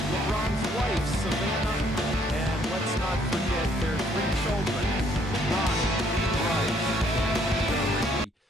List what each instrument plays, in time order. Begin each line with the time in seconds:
Already playing: overdriven electric guitar G2 D3
0.12 picked electric bass C#2, overdriven electric guitar G2 D3 G3
0.29 picked electric bass D2, overdriven electric guitar D3 A3 D4, distorted electric guitar F#3, kick, open hi-hat
0.46 overdriven electric guitar D3 A3, kick
0.62 picked electric bass G2, overdriven electric guitar D3 A3, snare, open hi-hat
0.79 picked electric bass D2, overdriven electric guitar D3 A3 D4, distorted electric guitar F#3, kick
0.96 overdriven electric guitar D3 A3, picked electric bass D3, kick, open hi-hat
1.12 picked electric bass G2, overdriven electric guitar D3 A3, kick
1.29 picked electric bass B1, overdriven electric guitar D3 A3, distorted electric guitar F#3 D4, snare, open hi-hat
1.45 picked electric bass D2, overdriven electric guitar D3 A3 D4
1.63 picked electric bass D2, overdriven electric guitar D3 A3 D4, distorted electric guitar F#3, kick, open hi-hat
1.80 picked electric bass D2, overdriven electric guitar D3 A3, kick
1.95 picked electric bass D2, overdriven electric guitar D3 A3, snare, open hi-hat
2.13 picked electric bass D2, overdriven electric guitar D3 A3 D4, distorted electric guitar F#3, kick
2.30 picked electric bass D2, overdriven electric guitar D3 A3, kick, open hi-hat
2.47 picked electric bass A1, overdriven electric guitar D3 A3, kick
2.63 picked electric bass D2, overdriven electric guitar D3 A3, distorted electric guitar F#3 D4, snare, open hi-hat
2.80 picked electric bass A2, overdriven electric guitar D3 A3 D4
2.97 picked electric bass C2, overdriven electric guitar C3 G3 C4, distorted electric guitar E4, kick, open hi-hat
3.14 overdriven electric guitar C3 G3, kick
3.31 picked electric bass E2, overdriven electric guitar C3 G3, snare, open hi-hat
3.47 picked electric bass C2, overdriven electric guitar C3 G3 C4, distorted electric guitar E4, kick
3.64 overdriven electric guitar C3 G3, picked electric bass C3, kick, open hi-hat
3.82 picked electric bass E2, overdriven electric guitar C3 G3, kick
3.98 picked electric bass A1, overdriven electric guitar C3 G3, distorted electric guitar C4 E4, snare, open hi-hat
4.15 picked electric bass A1, overdriven electric guitar C3 G3 C4
4.31 picked electric bass G1, overdriven electric guitar G2 D3 G3, distorted electric guitar B3 D4, kick, open hi-hat
4.49 picked electric bass G1, overdriven electric guitar G2 D3, kick
4.66 picked electric bass G1, overdriven electric guitar G2 D3, snare, open hi-hat
4.82 picked electric bass G1, overdriven electric guitar G2 D3 G3, distorted electric guitar B3 D4, kick
4.99 picked electric bass G1, overdriven electric guitar G2 D3, kick, open hi-hat
5.16 picked electric bass D2, overdriven electric guitar G2 D3, kick
5.32 picked electric bass G1, overdriven electric guitar G2 D3, distorted electric guitar G3 B3 D4, snare
5.48 picked electric bass D2, overdriven electric guitar G2 D3 G3, snare
5.66 picked electric bass A1, overdriven electric guitar A2 E3 A3, distorted electric guitar C#4 E4 A4 C#5, kick, crash
5.83 overdriven electric guitar A2 E3 A3, kick
5.99 picked electric bass A1, overdriven electric guitar A2 E3 A3, snare, open hi-hat
6.17 picked electric bass A1, overdriven electric guitar A2 E3 A3, lead electric guitar A3 A4, distorted electric guitar C#4 E4 A4 C#5, kick
6.26 kick
6.33 picked electric bass A1, overdriven electric guitar A2 E3 A3, lead electric guitar C#4 C#5, kick, open hi-hat
6.50 picked electric bass A1, overdriven electric guitar A2 E3 A3
6.67 picked electric bass A1, overdriven electric guitar A2 E3 A3, lead electric guitar C#4 C#5, snare, open hi-hat
6.84 picked electric bass A1, overdriven electric guitar A2 E3 A3
7.00 picked electric bass A1, overdriven electric guitar A2 E3 A3, distorted electric guitar C#4 E4 A4 C#5, lead electric guitar E4 E5, kick, open hi-hat
7.17 picked electric bass D2, overdriven electric guitar A2 E3 A3, kick
7.33 picked electric bass G1, overdriven electric guitar A2 E3 A3, snare, open hi-hat
7.51 overdriven electric guitar A2 E3 A3, distorted electric guitar C#4 E4 A4 C#5, lead electric guitar E4 E5, kick
7.60 kick
7.68 picked electric bass G1, overdriven electric guitar G2 D3 G3, distorted electric guitar D4 G4 D5, lead electric guitar D4 D5, kick, open hi-hat
7.85 overdriven electric guitar G2 D3 G3
8.01 picked electric bass C#2, overdriven electric guitar C#3 G#3 C#4, lead electric guitar C#4 C#5, distorted electric guitar G#4, snare, open hi-hat
8.18 picked electric bass C#2, overdriven electric guitar C#3 G#3 C#4